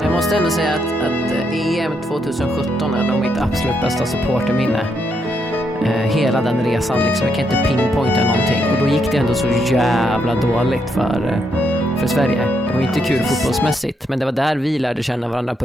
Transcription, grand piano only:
X:1
M:4/4
L:1/8
Q:1/4=105
K:E
V:1 name="Grand piano" clef=bass
(3E,, G, E (3B E B,, (3G, B,, E (3B E B,, | E,, B,, G, B E,, B,, G, B | A,, E, A, A A,, E, A, A | F,, C, C A F,, C, C A |
B,,, B,, E B B,,, F,, D B | E,, B,, B, B F,, F, B, A |]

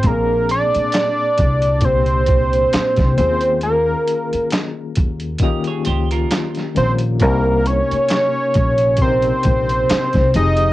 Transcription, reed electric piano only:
X:1
M:4/4
L:1/16
Q:"Swing 16ths" 1/4=67
K:Cphr
V:1 name="Reed electric piano"
[B,,B,C=DA]6 z2 [B,,B,CDG]4- [B,,B,CDG] z [E,B,_DFA]2- | [E,B,DFA]4 z4 [E,B,DFG]4- [E,B,DFG] z [E,B,DFB]2 | [C,B,EGB]6 z2 [C,CDEGB]4- [C,CDEGB] z [F,CEGA]2 |]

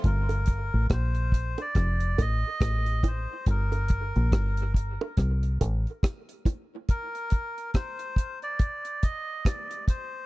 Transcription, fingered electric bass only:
X:1
M:4/4
L:1/16
Q:"Swing 16ths" 1/4=70
K:Gm
V:1 name="Fingered electric bass" clef=bass
G,,,3 A,,, B,,,3 z F,,,2 A,,, z A,,,3 z | G,,,3 B,,, G,,,3 z C,,2 A,,, z4 z | z16 |]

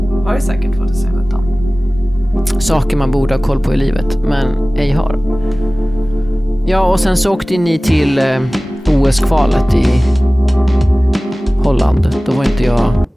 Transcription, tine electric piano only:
X:1
M:4/4
L:1/8
Q:"Swing 16ths" 1/4=92
K:Fdor
V:1 name="Tine electric piano"
[A,CFG]6- [A,CFG] [A,CFG] | [=A,DF=A]4 [A,DFA] [A,DFA]3 | [=A,DF=A]4- [A,DFA] [A,DFc] z2 | [A,CFG]4 [A,CFG] [A,CFG]3 |
[A,CFG]4- [A,CFG] [A,CFA]2 [A,CFA] |]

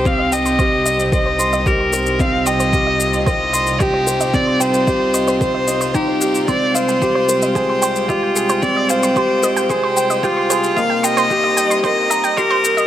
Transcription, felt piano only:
X:1
M:4/4
L:1/8
Q:1/4=112
K:Cm
V:1 name="Felt piano"
C g G e c c' G c | C g G e c c' G c | C g G e c e E G | C f G c A g G A |
C f G c A g G A | B, g G e B b G B |]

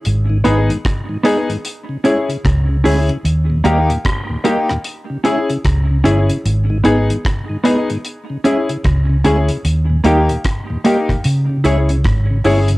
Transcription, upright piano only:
X:1
M:4/4
L:1/16
Q:"Swing 16ths" 1/4=75
K:C#dor
V:1 name="Upright piano"
z2 [B,DG] z3 [B,DG] z3 [CEG] z3 [CEG] z | z2 [A,D=G] z3 [A,DG] z3 [CE^G] z3 [CEG] z | z2 [B,DG] z3 [B,DG] z3 [CEG] z3 [CEG] z | z2 [A,D=G] z3 [A,DG] z3 [CE^G] z3 [CEG] z |]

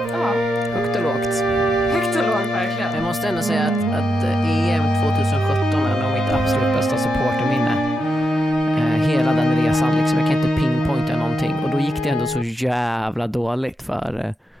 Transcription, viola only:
X:1
M:4/4
L:1/16
Q:1/4=60
K:Eb
V:1 name="Viola"
B3 A G4 F2 z4 A,2 | B,6 G E C6 D2 | E12- E2 z2 |]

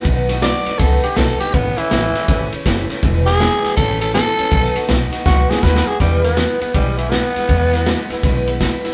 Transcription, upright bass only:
X:1
M:4/4
L:1/8
Q:"Swing" 1/4=161
K:E
V:1 name="Upright bass" clef=bass
B,,,3 z C,, z B,,, z | A,,, z A,,, z G,,, z F,,, z | E,,,3 z A,,,3 z | B,,, z B,,, z C,, z D,, z |
E,,3 z B,,,3 z | E,,3 z B,,,3 z |]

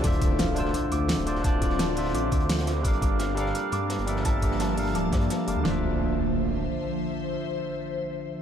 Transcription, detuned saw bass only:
X:1
M:4/4
L:1/16
Q:1/4=171
K:Dm
V:1 name="Detuned saw bass" clef=bass
D,,,8 z2 D,,3 D,,,3 | D,,,6 D,,,2 A,,,2 D,,2 D,,4 | G,,,8 z2 G,,3 G,,,3 | G,,,6 G,,,2 D,,,2 G,,2 z2 F,,, D,, |
D,,,12 z4 | z16 |]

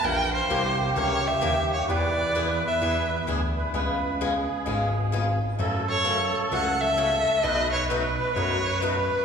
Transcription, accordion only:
X:1
M:4/4
L:1/8
Q:"Swing" 1/4=130
K:Emix
V:1 name="Accordion"
^A2 =G6 | B6 G B | B2 G4- G z | A8 |
B8 |]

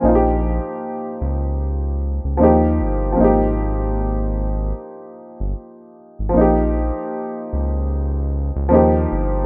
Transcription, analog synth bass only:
X:1
M:4/4
L:1/16
Q:"Swing 16ths" 1/4=76
K:Bbdor
V:1 name="Analog synth bass" clef=bass
B,,,3 z3 D,,4- D,, D,, E,,2 G,,,2 | A,,,8 z3 G,,, z3 A,,, | B,,,3 z3 D,,4- D,, D,, E,,2 G,,,2 |]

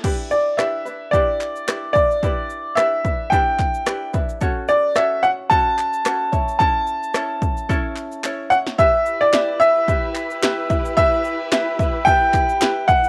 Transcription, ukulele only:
X:1
M:4/4
L:1/8
Q:"Swing 16ths" 1/4=110
K:Glyd
V:1 name="Ukulele"
[DEGB]2 [DEGB] [DEB] [DEGB]2 [DEGB] [DEB] | [DEGB]2 [DEGB] [DEB] [DEGB]2 [DEGB] [DEB] | [CFAc]2 [CFAc] [CFc] [CFAc]2 [CFAc] [CEc] | [CEAc]2 [CEAc]2 [CEAc]2 [CEAc] [CEc] |
[EGBe]2 [EGBe] [EBe] [EGBe]2 [EGBe] [EBe] | [EGBe]2 [EGBe] [EBe] [EGBe]2 [EGBe] [EBe] |]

